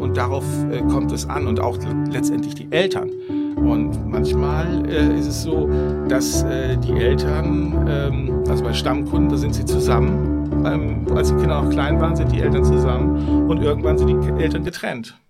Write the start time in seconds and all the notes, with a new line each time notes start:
Already playing: F#2 F#4
0.39 D3
0.53 D4
0.80 D2 D4
1.35 F#2 F#4
1.76 D3
1.90 D4
2.17 D4
2.73 F#4
3.29 D4
3.57 D2 D4
3.86 A1
4.13 D2 F#4
4.28 D2
4.69 D4
4.96 D2 D4
5.24 A1
5.51 D2 F#4
5.65 D2
6.06 D4
6.33 D2 E4
6.61 B1
6.88 D2 F#4
7.03 D2
7.44 D4
7.72 D2 E4
8.00 B1
8.28 D2 F#4
8.42 D2
8.84 D4
9.12 D2 D4
9.41 A1
9.68 D2 F#4
9.82 D2
10.24 D4
10.51 D2 D4
10.79 A1
11.06 D2 F#4
11.21 D2
11.62 D4
11.89 D2 E4
12.18 B1
12.44 D2 F#4
12.59 D2
13.00 D4
13.27 D2 D4
13.55 A1
13.83 D2 F#4
13.98 D2
14.40 D4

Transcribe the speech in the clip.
und darauf äh, kommt es an und auch letztendlich die Eltern und manchmal äh, ist es so dass äh, die Eltern ähm, also bei Stammkunden da sind sie zusammen beim als die Kinder noch klein waren sind die Eltern zusammen und irgendwann sind die Eltern getrennt